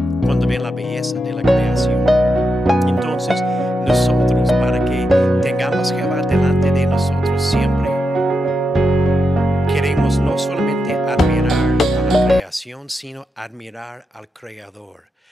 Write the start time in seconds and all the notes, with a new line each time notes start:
Already playing: E2 E3 G#3 C#4 E4 G#4
0.22 B1 B2
0.83 D#3
1.15 C#3
1.44 B1 B2 D#3 F#3 D#4 F#4 C#5
1.48 B4
1.76 C#4 F#4
2.06 F#3 B3 D#5
2.36 D#4 F#4
2.66 F#2 B2 B3 G#5
2.97 B3 F#4
3.12 C#4
3.28 F#3 F#4 F#5
3.59 C#4 D#4
3.88 B1 B2 D#3 F#4 B4 D#5
4.20 C#4 F#4
4.49 F#3 B3 D#5
4.81 D#4 F#4
5.10 F#2 B2 B3 C#5
5.41 C#4 F#4
5.71 F#3 F#4 B4
6.01 C#4 D#4
6.31 F#1 F#3 G#4 C#5
6.62 C#4 C#5
6.92 A#3 F#4
7.23 G#4 A#4
7.53 C#2 C#3 A#3
7.84 C#4 C#5
8.15 F#4
8.30 G#4
8.45 C#4 A#4
8.75 F#1 F#3 G#4 C#5
9.06 C#4 C#5
9.36 A#3 F#4
9.67 G#4 A#4
9.97 C#2 C#3 A#3
10.28 C#4 C#5
10.58 G#3 G#4
10.88 A#3 C#4
11.18 B1 B2 D#3 F#3 D#4 F#4 C#5, cajon bass, cajon slap, tambourine
11.35 cajon slap
11.50 B3, cajon slap, tambourine
11.80 C#4 C#5, cajon slap, tambourine
12.10 F#3 F#4, cajon slap, tambourine
12.15 D#5
12.26 C#5, cajon slap